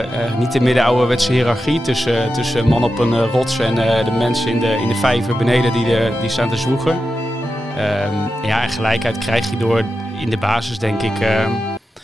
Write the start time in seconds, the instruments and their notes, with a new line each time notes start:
0.06 cello C3, viola E4, violin G4 G5
0.34 violin F5
0.59 cello A2, violin C5 E5
0.85 violin F5
1.11 cello G2, violin B4 G5
1.63 cello B2, viola E4, violin A4
1.89 violin G4
2.15 cello C3, viola D4, violin A4 F#5
2.42 violin G5
2.67 cello C2, violin C5 A5
2.94 violin B5
3.20 cello C3, viola C4, violin C5 A5
3.47 violin G5
3.71 cello C2, viola E4, violin A4 A5
4.00 violin F#5
4.25 cello B2, viola D4, violin G5
4.53 violin A5
4.78 cello G2, violin G4 B5
5.04 violin D6
5.30 cello C3, viola E4, violin G4 C6
5.57 violin B5
5.83 cello C2, viola E4, violin C5 A5
6.11 violin G5
6.35 cello C3, viola E4, violin A4 A5
6.62 violin G5
6.88 violin F#5
7.15 violin E5
7.42 cello D3, viola B3, violin G4 D5
7.70 violin G5
7.98 cello D3, viola C4, violin A4 F#5
8.26 violin A5
8.56 cello G2, viola B3, violin G4 G5
10.80 cello G2, viola E4, violin G4
11.09 viola D4
11.37 viola B3
11.63 viola E4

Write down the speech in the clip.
niet de middenouderwetse hiërarchie tussen, tussen man op een rots en de mensen in de, in de vijver beneden die, de, die staan te zwoegen. Um, ja, en gelijkheid krijg je door in de basis, denk ik, um,